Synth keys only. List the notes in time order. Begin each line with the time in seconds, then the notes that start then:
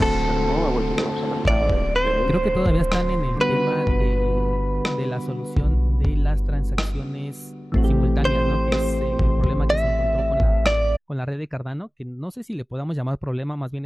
Already playing: A4 C5
0.00 D3 A3 C4 F#4
3.36 D3 G3 B3
3.42 F#4
7.72 E3 A3 C4
7.78 F#4
7.84 G4